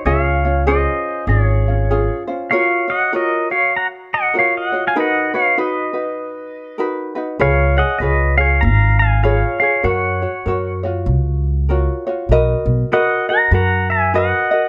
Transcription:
X:1
M:4/4
L:1/16
Q:"Swing" 1/4=98
K:Db
V:1 name="Pedal steel guitar"
[df]4 [ce]4 [Ad]6 z2 | [K:F#] [ce]2 [df]2 [Ad]2 [ce]2 [fa]2 [df]2 [ce] [df]2 [eg] | [df]2 [ce]2 [Bd]8 z4 | [ce]2 [df]2 [Bd]2 [ce]2 [ea]2 [eg]2 [ce]2 [ce]2 |
[cf]6 z8 z2 | [K:B] z4 [df]2 [fa]2 [fa]2 [eg]2 [df]4 |]
V:2 name="Ukulele"
[DFA]2 [DF]2 [DFAc]4 [DFA]2 [DF]2 [DFA]2 [DFc]2 | [K:F#] [EFAc]2 [Fc]2 [EFAc]2 [Fc]6 [EFAc]2 [EFc]2 | [DFAB]2 [DFB]2 [DFB]2 [DFB]6 [DFAB]2 [DFB]2 | [EGBc]2 [Gc]2 [EGBc]2 [EGc]6 [EGBc]2 [EGc]2 |
[FAc]2 [Fc]2 [FAc]2 [EFc]6 [EFAc]2 [EFc]2 | [K:B] [FABd]4 [FABd]2 [FAd]2 [FAB]4 [FABd]2 [FAd]2 |]
V:3 name="Upright bass" clef=bass
D,,8 A,,,8 | [K:F#] z16 | z16 | C,,4 C,,4 G,,,8 |
F,,4 F,,4 C,,8 | [K:B] B,,,2 B,,,2 z4 F,,8 |]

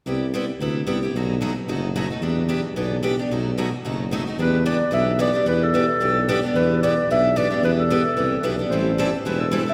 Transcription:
X:1
M:4/4
L:1/8
Q:"Swing" 1/4=222
K:Bphr
V:1 name="Clarinet"
z8 | z8 | z8 | z8 |
[K:Em] B2 d2 e2 d2 | B A6 z | B2 d2 e2 d2 | B A6 z |
c3 z B A2 e |]
V:2 name="Steel-string acoustic guitar"
[C,G,B,EG] z [C,G,B,EG] z [C,G,B,EG] z [C,G,B,EG] [B,EG] | [B,,F,A,^DF] z [B,,F,A,DF] z [B,,F,A,DF] z [B,,F,A,DF] [A,DF] | [E,B,DG] z [E,B,DG] z [E,B,DG] z [E,B,DG] [B,DG] | [B,,F,A,^DF] z [B,,F,A,DF] z [B,,F,A,DF] z [B,,F,A,DF] [A,DF] |
[K:Em] [E,B,DG] z [E,B,DG] z [E,B,DG] z [E,B,DG] [B,DG] | [E,B,DG] z [E,B,DG] z [E,B,DG] z [E,B,DG] [B,DG] | [E,B,DG] z [E,B,DG] z [E,B,DG] z [E,B,DG] [B,DG] | [E,B,DG] z [E,B,DG] z [E,B,DG] z [E,B,DG] [B,DG] |
[E,G,CEA] z [E,G,CEA] z [E,G,CEA] z [E,G,CEA] [CEA] |]
V:3 name="Tuba" clef=bass
C,,4 D,,2 C,,2 | B,,,4 F,,,4 | E,,4 B,,,4 | B,,,4 F,,,4 |
[K:Em] E,,4 B,,,4 | E,,4 B,,,4 | E,,4 B,,,4 | E,,4 C,,2 B,,,2 |
A,,,4 E,,,4 |]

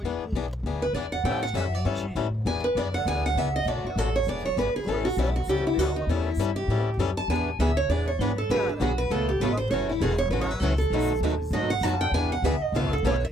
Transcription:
X:1
M:4/4
L:1/8
Q:"Swing" 1/4=198
K:Emix
V:1 name="Steel-string acoustic guitar"
z4 z B d f | =g f e d c z3 | g B d f g f e ^d | d F A c d c B G |
A F E F =G E F ^D | E3 =G3 z a | g2 e c d c B A | B D F B A =G B =c |
c E G c (3B c B A A- | A2 z2 ^d f a =g | g f e ^d ^e A c =e |]
V:2 name="Steel-string acoustic guitar"
z8 | z8 | z8 | z8 |
z8 | z8 | [E,B,DGB] z [E,B,DGB] z [E,B,DGB] z [E,B,DGB] z | [D,F,B,FG] z [D,F,B,FG] z [C,A,B,^EA] z [C,A,B,EA] z |
[F,CEA] z [F,CEA] z [F,CEA] z [F,CEA] z | [B,,F,A,^DFB] z [B,,F,A,DFB] z [B,,F,A,DFB] z [B,,F,A,DFB] z | [E,B,DGB] z [E,B,DGB] z [C,A,B,^EA] z [C,A,B,EA] z |]
V:3 name="Steel-string acoustic guitar"
[E,B,DG] z [E,B,DG] z [E,B,DG] z [E,B,DG] z | [E,=G,CEA] z [E,G,CEA] z [E,G,CEA] z [E,G,CEA] z | [E,B,DG] z [E,B,DG] z [E,B,DG] z [E,B,DG] z | [B,,F,A,DF] z [B,,F,A,DF] z [E,B,DG] z [E,B,DG] z |
[E,=G,CEA] z [E,G,CEA] z [E,G,CEA] z [E,G,CEA] z | [E,=G,CEA] z [E,G,CEA] z [E,G,CEA] z [E,G,CEA] z | [E,B,DG] z [E,B,DG] z [E,B,DG] z [E,B,DG] z | [D,F,B,FG] z [D,F,B,FG] z [C,A,B,^EA] z [C,A,B,EA] z |
[C,E,A,CF] z [C,E,A,CF] z [C,E,A,CF] z [C,E,A,CF] z | [B,,F,A,^DF] z [B,,F,A,DF] z [B,,F,A,DF] z [B,,F,A,DF] z | [E,B,DG] z [E,B,DG] z [C,A,B,^EA] z [C,A,B,EA] z |]
V:4 name="Upright bass" clef=bass
E,,2 B,,,2 D,,2 E,,2 | A,,2 F,,2 =G,,2 A,,2 | E,,2 F,,2 D,,2 C,,2 | B,,, z A,,,2 E,,,2 G,,, z |
A,,,2 B,,,2 C,,2 D,,2 | E,,2 =G,,2 A,,2 F,,2 | E,,2 D,,2 E,,2 G,,2 | G,,,2 B,,,2 C,,2 A,,,2 |
F,,,2 E,,,2 A,,,2 C,,2 | B,,,2 ^D,,2 G,,2 F,,2 | E,,2 D,, z C,,2 B,,,2 |]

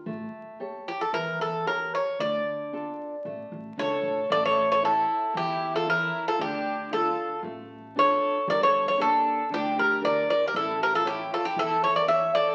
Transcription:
X:1
M:4/4
L:1/16
Q:1/4=115
K:Aphr
V:1 name="Bouzouki"
z6 G A B2 A2 B2 ^c2 | d12 ^c4 | d ^c2 c A4 G3 A B3 A | G4 A4 z4 ^c4 |
d ^c2 c A4 G2 B2 d2 d3/2 B/2 | A2 B A G2 A G A2 ^c d e2 d2 |]
V:2 name="Violin"
z16 | z12 A4 | A A2 A E4 E3 F E3 F | D4 F4 z4 A4 |
B A2 A D4 D2 G2 B2 B3/2 G/2 | E2 G F E2 F E E2 A B ^c2 A2 |]
V:3 name="Nylon-string guitar"
A,4 [GA^c]4 E,4 [GAc]4 | D,4 [DFA]4 A,4 [DFA]4 | A,4 [EA^c]4 E,4 [Ec]4 | D,4 [DFA]4 A,4 [DFA]4 |
G,4 [B,DG]4 D,4 [DGB]4 | A,4 [EA^c]4 E,4 [EAc]4 |]
V:4 name="Upright bass" clef=bass
A,,,2 z6 E,,2 E,,6 | D,,2 z6 A,,,2 A,,,2 ^C,,2 A,,,2 | A,,,8 E,,8 | D,,8 A,,,8 |
G,,,8 D,,8 | A,,,8 E,,8 |]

